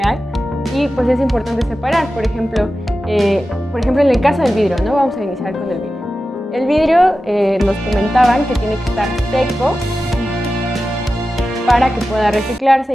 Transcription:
<<
  \new Staff \with { instrumentName = "Violin section" } { \time 4/4 \key bes \mixolydian \tempo 4 = 95 r1 | r1 | r1 | <f' f''>1~ |
<f' f''>1 | }
  \new Staff \with { instrumentName = "Overdriven electric guitar" } { \time 4/4 \key bes \mixolydian r1 | r1 | r1 | d'8 d'4 r8. f'16 r16 d'16 r4 |
d'8 d'4 r8 bes8 c'16 r8. d'16 r16 | }
  \new Staff \with { instrumentName = "Upright piano" } { \time 4/4 \key bes \mixolydian <d' d''>8 bes'2~ bes'8 <f' f''>4 | <ees' ees''>8 <f' f''>4 <d' d''>8 <ees' ees''>8. <f' f''>8. <ees' ees''>8 | <d' d''>8. <c' c''>8. <bes bes'>8 <aes aes'>4 r4 | <bes d' f' d''>4. r8 <bes d' f' d''>4. r8 |
<bes d' f' d''>4. r8 <bes d' f' d''>4. r8 | }
  \new Staff \with { instrumentName = "Upright piano" } { \clef bass \time 4/4 \key bes \mixolydian r8 <f bes d'>2.~ <f bes d'>8 | <f aes c'>2~ <f aes c'>8 <f aes c'>8 r4 | r8 <f aes c'>2.~ <f aes c'>8 | <bes, f>4. r2 r8 |
<bes, f>4. r2 r8 | }
  \new Staff \with { instrumentName = "Analog synth bass" } { \clef bass \time 4/4 \key bes \mixolydian d,8. d,8. d,4 d,4. | f,8. f,8. f,4 f,4 r8 | r1 | bes,,4. bes,,4 bes,,8 d,8 aes,,8 |
bes,,4. bes,,8. r16 c,4. | }
  \new DrumStaff \with { instrumentName = "Drums" } \drummode { \time 4/4 bd8 bd8 sn4 bd16 sn16 bd8 sn8 bd8 | bd8 bd8 sn4 bd8 bd8 sn8 bd8 | r4 r4 r4 r4 | <cymc bd>8 <bd cymr>8 <cymr sn>8 <bd cymr>8 <bd cymr>16 sn16 <bd cymr>8 <cymr sn>8 <hho cymr>8 |
<hhp bd cymr>8 cymr8 <cymr sn>8 <bd cymr>8 <bd cymr>16 sn16 <bd cymr>8 <cymr sn>8 <hho cymr>8 | }
>>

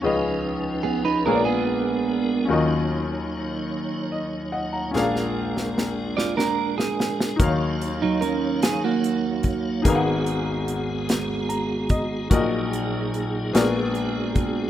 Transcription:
<<
  \new Staff \with { instrumentName = "Grand piano" } { \time 6/8 \key ees \minor \tempo 4. = 49 << { r2. | r2 ees''8 <ees'' ges''>16 <ges'' bes''>16~ | <ges'' bes''>16 r2 r8. | r2. |
r2 bes''8 ees''8 | r2. | } \\ { <des, des des' f' aes' ces'' ees''>4. <bes,, bes, ces' f' aes' bes' des'' d''>4. | <ees, ees des' f' ges' bes' ees''>2. | <bes,, bes, des' d' f' aes' bes' f''>2. | <ees, ees ees' ges' bes' des'' f''>2. |
<aes,, aes, ees' aes' bes' ces'' f'' ges''>2. | <bes,, bes, ges' bes' ees''>4. <bes,, bes, ces' ges' aes' bes' d''>4. | } >> }
  \new Staff \with { instrumentName = "Clean electric guitar" } { \time 6/8 \key ees \minor r4 <ces' aes'>16 <ees' ces''>16 <d' bes'>16 <ces' aes'>4~ <ces' aes'>16 | r2. | r4. <f' d''>16 <d' bes'>8 aes'8. | r8. <ges ees'>16 <des' bes'>8 aes'16 <bes ges'>4~ <bes ges'>16 |
r2. | r2. | }
  \new Staff \with { instrumentName = "Tonewheel organ" } { \time 6/8 \key ees \minor ces''4. bes'4. | des''2. | bes'2. | des''2. |
aes'2.~ | aes'2. | }
  \new Staff \with { instrumentName = "Tonewheel organ" } { \time 6/8 \key ees \minor <f des' ees'>4. <aes ces' d'>4. | <ges ees'>2. | <aes d'>2. | <ges ees' f''>2. |
<aes ces' ges'>2. | <bes, ges bes ees'>4. <aes ces' d' ges'>4. | }
  \new DrumStaff \with { instrumentName = "Drums" } \drummode { \time 6/8 r4. r4. | r4. r4. | sn16 sn8 sn16 sn8 sn16 sn8 sn16 sn16 sn16 | <hh bd>8 hh8 hh8 <hh sn>8 hh8 <hh bd>8 |
<hh bd>8 hh8 hh8 <hh sn>8 hh8 <hh bd>8 | <hh bd>8 hh8 hh8 <hh sn>8 hh8 <hh bd>8 | }
>>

